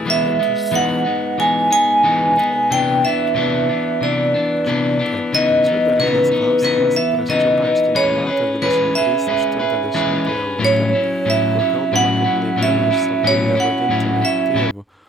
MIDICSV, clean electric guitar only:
0, 0, Header, 1, 2, 480
1, 0, Start_track
1, 0, Tempo, 659413
1, 39, Time_signature, 4, 2, 24, 8
1, 10708, End_track
2, 0, Start_track
2, 0, Title_t, "Clean electric guitar"
2, 0, Program_c, 0, 27
2, 39, Note_on_c, 0, 52, 75
2, 50, Note_on_c, 0, 56, 76
2, 57, Note_on_c, 0, 59, 73
2, 275, Note_off_c, 0, 59, 0
2, 279, Note_off_c, 0, 52, 0
2, 283, Note_on_c, 0, 59, 43
2, 285, Note_off_c, 0, 56, 0
2, 292, Note_on_c, 0, 56, 40
2, 517, Note_off_c, 0, 56, 0
2, 517, Note_off_c, 0, 59, 0
2, 520, Note_on_c, 0, 52, 77
2, 525, Note_on_c, 0, 59, 79
2, 526, Note_on_c, 0, 56, 79
2, 534, Note_on_c, 0, 63, 81
2, 750, Note_off_c, 0, 63, 0
2, 759, Note_off_c, 0, 52, 0
2, 759, Note_on_c, 0, 63, 41
2, 761, Note_off_c, 0, 59, 0
2, 762, Note_off_c, 0, 56, 0
2, 769, Note_on_c, 0, 59, 47
2, 778, Note_on_c, 0, 56, 35
2, 999, Note_off_c, 0, 63, 0
2, 1002, Note_off_c, 0, 56, 0
2, 1003, Note_on_c, 0, 52, 51
2, 1004, Note_off_c, 0, 59, 0
2, 1011, Note_on_c, 0, 56, 51
2, 1016, Note_on_c, 0, 59, 59
2, 1021, Note_on_c, 0, 63, 60
2, 1233, Note_off_c, 0, 63, 0
2, 1241, Note_off_c, 0, 52, 0
2, 1242, Note_on_c, 0, 63, 47
2, 1245, Note_off_c, 0, 56, 0
2, 1246, Note_off_c, 0, 59, 0
2, 1254, Note_on_c, 0, 59, 45
2, 1263, Note_on_c, 0, 56, 38
2, 1478, Note_off_c, 0, 56, 0
2, 1480, Note_off_c, 0, 63, 0
2, 1484, Note_off_c, 0, 59, 0
2, 1484, Note_on_c, 0, 52, 80
2, 1487, Note_on_c, 0, 56, 80
2, 1490, Note_on_c, 0, 63, 77
2, 1493, Note_on_c, 0, 59, 76
2, 1714, Note_off_c, 0, 63, 0
2, 1721, Note_off_c, 0, 52, 0
2, 1723, Note_off_c, 0, 56, 0
2, 1723, Note_on_c, 0, 63, 49
2, 1726, Note_off_c, 0, 59, 0
2, 1734, Note_on_c, 0, 59, 41
2, 1742, Note_on_c, 0, 56, 42
2, 1961, Note_off_c, 0, 63, 0
2, 1966, Note_off_c, 0, 59, 0
2, 1970, Note_on_c, 0, 48, 75
2, 1971, Note_off_c, 0, 56, 0
2, 1977, Note_on_c, 0, 52, 73
2, 1978, Note_on_c, 0, 62, 86
2, 1979, Note_on_c, 0, 59, 84
2, 2204, Note_off_c, 0, 48, 0
2, 2205, Note_off_c, 0, 62, 0
2, 2208, Note_off_c, 0, 52, 0
2, 2209, Note_off_c, 0, 59, 0
2, 2213, Note_on_c, 0, 62, 47
2, 2222, Note_on_c, 0, 59, 47
2, 2227, Note_on_c, 0, 52, 39
2, 2436, Note_on_c, 0, 48, 72
2, 2437, Note_off_c, 0, 52, 0
2, 2440, Note_off_c, 0, 59, 0
2, 2446, Note_off_c, 0, 62, 0
2, 2446, Note_on_c, 0, 52, 88
2, 2448, Note_on_c, 0, 59, 89
2, 2456, Note_on_c, 0, 62, 84
2, 2677, Note_off_c, 0, 62, 0
2, 2678, Note_off_c, 0, 48, 0
2, 2680, Note_off_c, 0, 59, 0
2, 2682, Note_off_c, 0, 52, 0
2, 2686, Note_on_c, 0, 62, 42
2, 2688, Note_on_c, 0, 59, 39
2, 2698, Note_on_c, 0, 52, 35
2, 2919, Note_off_c, 0, 52, 0
2, 2919, Note_on_c, 0, 48, 55
2, 2922, Note_off_c, 0, 62, 0
2, 2924, Note_off_c, 0, 59, 0
2, 2928, Note_on_c, 0, 52, 58
2, 2933, Note_on_c, 0, 59, 52
2, 2939, Note_on_c, 0, 62, 54
2, 3151, Note_off_c, 0, 62, 0
2, 3159, Note_off_c, 0, 48, 0
2, 3160, Note_off_c, 0, 59, 0
2, 3160, Note_on_c, 0, 62, 44
2, 3163, Note_off_c, 0, 52, 0
2, 3168, Note_on_c, 0, 59, 42
2, 3176, Note_on_c, 0, 52, 41
2, 3392, Note_off_c, 0, 52, 0
2, 3397, Note_off_c, 0, 59, 0
2, 3397, Note_on_c, 0, 48, 73
2, 3399, Note_off_c, 0, 62, 0
2, 3401, Note_on_c, 0, 52, 73
2, 3406, Note_on_c, 0, 59, 86
2, 3411, Note_on_c, 0, 62, 80
2, 3625, Note_off_c, 0, 62, 0
2, 3634, Note_off_c, 0, 59, 0
2, 3634, Note_on_c, 0, 62, 52
2, 3638, Note_off_c, 0, 48, 0
2, 3640, Note_off_c, 0, 52, 0
2, 3643, Note_on_c, 0, 59, 48
2, 3655, Note_on_c, 0, 52, 45
2, 3876, Note_off_c, 0, 62, 0
2, 3879, Note_on_c, 0, 49, 65
2, 3880, Note_off_c, 0, 52, 0
2, 3881, Note_off_c, 0, 59, 0
2, 3888, Note_on_c, 0, 52, 69
2, 3889, Note_on_c, 0, 59, 72
2, 3893, Note_on_c, 0, 63, 82
2, 4115, Note_off_c, 0, 63, 0
2, 4119, Note_off_c, 0, 49, 0
2, 4124, Note_off_c, 0, 52, 0
2, 4124, Note_off_c, 0, 59, 0
2, 4124, Note_on_c, 0, 63, 43
2, 4131, Note_on_c, 0, 59, 48
2, 4142, Note_on_c, 0, 52, 37
2, 4361, Note_off_c, 0, 52, 0
2, 4361, Note_off_c, 0, 63, 0
2, 4363, Note_on_c, 0, 49, 79
2, 4365, Note_off_c, 0, 59, 0
2, 4370, Note_on_c, 0, 52, 75
2, 4375, Note_on_c, 0, 59, 77
2, 4378, Note_on_c, 0, 63, 77
2, 4587, Note_off_c, 0, 63, 0
2, 4594, Note_off_c, 0, 59, 0
2, 4596, Note_on_c, 0, 63, 49
2, 4601, Note_off_c, 0, 49, 0
2, 4603, Note_on_c, 0, 59, 45
2, 4604, Note_off_c, 0, 52, 0
2, 4615, Note_on_c, 0, 52, 39
2, 4819, Note_on_c, 0, 49, 53
2, 4820, Note_off_c, 0, 52, 0
2, 4825, Note_off_c, 0, 59, 0
2, 4829, Note_on_c, 0, 52, 56
2, 4834, Note_on_c, 0, 59, 57
2, 4835, Note_off_c, 0, 63, 0
2, 4844, Note_on_c, 0, 63, 58
2, 5064, Note_off_c, 0, 59, 0
2, 5068, Note_off_c, 0, 52, 0
2, 5069, Note_off_c, 0, 49, 0
2, 5073, Note_on_c, 0, 59, 40
2, 5077, Note_on_c, 0, 52, 37
2, 5081, Note_off_c, 0, 63, 0
2, 5302, Note_off_c, 0, 52, 0
2, 5305, Note_on_c, 0, 49, 66
2, 5311, Note_off_c, 0, 59, 0
2, 5311, Note_on_c, 0, 52, 75
2, 5320, Note_on_c, 0, 59, 89
2, 5321, Note_on_c, 0, 63, 86
2, 5539, Note_off_c, 0, 63, 0
2, 5548, Note_on_c, 0, 63, 45
2, 5552, Note_off_c, 0, 49, 0
2, 5554, Note_off_c, 0, 59, 0
2, 5555, Note_off_c, 0, 52, 0
2, 5563, Note_on_c, 0, 59, 43
2, 5566, Note_on_c, 0, 52, 37
2, 5779, Note_off_c, 0, 52, 0
2, 5788, Note_on_c, 0, 52, 66
2, 5788, Note_on_c, 0, 56, 72
2, 5790, Note_off_c, 0, 63, 0
2, 5793, Note_off_c, 0, 59, 0
2, 5793, Note_on_c, 0, 68, 80
2, 5796, Note_on_c, 0, 61, 72
2, 5796, Note_on_c, 0, 71, 73
2, 6009, Note_off_c, 0, 71, 0
2, 6018, Note_on_c, 0, 71, 52
2, 6019, Note_off_c, 0, 68, 0
2, 6028, Note_on_c, 0, 68, 44
2, 6033, Note_off_c, 0, 52, 0
2, 6033, Note_off_c, 0, 56, 0
2, 6035, Note_off_c, 0, 61, 0
2, 6043, Note_on_c, 0, 61, 41
2, 6268, Note_off_c, 0, 71, 0
2, 6272, Note_off_c, 0, 61, 0
2, 6273, Note_off_c, 0, 68, 0
2, 6275, Note_on_c, 0, 52, 68
2, 6275, Note_on_c, 0, 56, 74
2, 6280, Note_on_c, 0, 61, 81
2, 6284, Note_on_c, 0, 68, 84
2, 6286, Note_on_c, 0, 71, 90
2, 6508, Note_off_c, 0, 71, 0
2, 6517, Note_off_c, 0, 52, 0
2, 6517, Note_off_c, 0, 56, 0
2, 6517, Note_on_c, 0, 71, 51
2, 6520, Note_off_c, 0, 61, 0
2, 6521, Note_off_c, 0, 68, 0
2, 6531, Note_on_c, 0, 68, 45
2, 6535, Note_on_c, 0, 61, 42
2, 6746, Note_off_c, 0, 61, 0
2, 6748, Note_on_c, 0, 56, 48
2, 6751, Note_off_c, 0, 68, 0
2, 6755, Note_on_c, 0, 61, 56
2, 6758, Note_off_c, 0, 71, 0
2, 6760, Note_on_c, 0, 68, 48
2, 6770, Note_on_c, 0, 71, 55
2, 6975, Note_off_c, 0, 71, 0
2, 6984, Note_on_c, 0, 71, 46
2, 6989, Note_off_c, 0, 68, 0
2, 6993, Note_off_c, 0, 56, 0
2, 6993, Note_off_c, 0, 61, 0
2, 6997, Note_on_c, 0, 68, 42
2, 7002, Note_on_c, 0, 61, 38
2, 7231, Note_off_c, 0, 61, 0
2, 7231, Note_off_c, 0, 71, 0
2, 7237, Note_on_c, 0, 52, 89
2, 7238, Note_off_c, 0, 68, 0
2, 7240, Note_on_c, 0, 61, 89
2, 7243, Note_on_c, 0, 56, 89
2, 7248, Note_on_c, 0, 68, 93
2, 7250, Note_on_c, 0, 71, 84
2, 7462, Note_off_c, 0, 71, 0
2, 7468, Note_off_c, 0, 68, 0
2, 7471, Note_on_c, 0, 71, 50
2, 7477, Note_off_c, 0, 61, 0
2, 7477, Note_on_c, 0, 68, 46
2, 7478, Note_off_c, 0, 52, 0
2, 7481, Note_off_c, 0, 56, 0
2, 7486, Note_on_c, 0, 61, 43
2, 7708, Note_on_c, 0, 45, 78
2, 7709, Note_off_c, 0, 61, 0
2, 7711, Note_on_c, 0, 54, 75
2, 7715, Note_off_c, 0, 71, 0
2, 7716, Note_off_c, 0, 68, 0
2, 7718, Note_on_c, 0, 61, 73
2, 7719, Note_on_c, 0, 64, 77
2, 7949, Note_off_c, 0, 64, 0
2, 7953, Note_off_c, 0, 45, 0
2, 7955, Note_off_c, 0, 54, 0
2, 7958, Note_off_c, 0, 61, 0
2, 7958, Note_on_c, 0, 64, 46
2, 7972, Note_on_c, 0, 61, 47
2, 7976, Note_on_c, 0, 54, 41
2, 8187, Note_off_c, 0, 54, 0
2, 8193, Note_off_c, 0, 61, 0
2, 8194, Note_on_c, 0, 45, 58
2, 8196, Note_on_c, 0, 54, 58
2, 8198, Note_off_c, 0, 64, 0
2, 8202, Note_on_c, 0, 61, 65
2, 8214, Note_on_c, 0, 64, 65
2, 8427, Note_off_c, 0, 64, 0
2, 8434, Note_off_c, 0, 61, 0
2, 8436, Note_off_c, 0, 45, 0
2, 8436, Note_on_c, 0, 64, 47
2, 8437, Note_off_c, 0, 54, 0
2, 8443, Note_on_c, 0, 61, 39
2, 8450, Note_on_c, 0, 54, 37
2, 8674, Note_off_c, 0, 54, 0
2, 8676, Note_on_c, 0, 45, 60
2, 8677, Note_off_c, 0, 64, 0
2, 8681, Note_off_c, 0, 61, 0
2, 8683, Note_on_c, 0, 54, 72
2, 8689, Note_on_c, 0, 64, 68
2, 8691, Note_on_c, 0, 61, 75
2, 8900, Note_off_c, 0, 64, 0
2, 8909, Note_on_c, 0, 64, 49
2, 8914, Note_off_c, 0, 61, 0
2, 8917, Note_off_c, 0, 45, 0
2, 8919, Note_off_c, 0, 54, 0
2, 8923, Note_on_c, 0, 61, 47
2, 8927, Note_on_c, 0, 54, 45
2, 9143, Note_on_c, 0, 45, 53
2, 9145, Note_off_c, 0, 54, 0
2, 9148, Note_off_c, 0, 61, 0
2, 9151, Note_off_c, 0, 64, 0
2, 9153, Note_on_c, 0, 54, 64
2, 9157, Note_on_c, 0, 61, 68
2, 9160, Note_on_c, 0, 64, 64
2, 9382, Note_off_c, 0, 64, 0
2, 9391, Note_off_c, 0, 45, 0
2, 9391, Note_off_c, 0, 61, 0
2, 9391, Note_on_c, 0, 64, 53
2, 9396, Note_off_c, 0, 54, 0
2, 9399, Note_on_c, 0, 61, 49
2, 9408, Note_on_c, 0, 54, 45
2, 9631, Note_off_c, 0, 54, 0
2, 9632, Note_off_c, 0, 61, 0
2, 9635, Note_off_c, 0, 64, 0
2, 9635, Note_on_c, 0, 45, 67
2, 9640, Note_on_c, 0, 54, 73
2, 9640, Note_on_c, 0, 61, 81
2, 9650, Note_on_c, 0, 64, 77
2, 9856, Note_off_c, 0, 64, 0
2, 9864, Note_on_c, 0, 64, 47
2, 9868, Note_off_c, 0, 61, 0
2, 9874, Note_off_c, 0, 54, 0
2, 9877, Note_off_c, 0, 45, 0
2, 9877, Note_on_c, 0, 61, 47
2, 9882, Note_on_c, 0, 54, 40
2, 10111, Note_off_c, 0, 64, 0
2, 10111, Note_on_c, 0, 45, 57
2, 10112, Note_off_c, 0, 54, 0
2, 10118, Note_off_c, 0, 61, 0
2, 10121, Note_on_c, 0, 54, 65
2, 10126, Note_on_c, 0, 61, 69
2, 10130, Note_on_c, 0, 64, 68
2, 10338, Note_off_c, 0, 64, 0
2, 10346, Note_off_c, 0, 61, 0
2, 10347, Note_on_c, 0, 64, 50
2, 10355, Note_off_c, 0, 45, 0
2, 10355, Note_on_c, 0, 61, 43
2, 10360, Note_off_c, 0, 54, 0
2, 10368, Note_on_c, 0, 54, 39
2, 10587, Note_off_c, 0, 54, 0
2, 10588, Note_on_c, 0, 45, 73
2, 10591, Note_off_c, 0, 61, 0
2, 10593, Note_off_c, 0, 64, 0
2, 10596, Note_on_c, 0, 54, 75
2, 10600, Note_on_c, 0, 61, 73
2, 10600, Note_on_c, 0, 64, 75
2, 10708, Note_off_c, 0, 45, 0
2, 10708, Note_off_c, 0, 54, 0
2, 10708, Note_off_c, 0, 61, 0
2, 10708, Note_off_c, 0, 64, 0
2, 10708, End_track
0, 0, End_of_file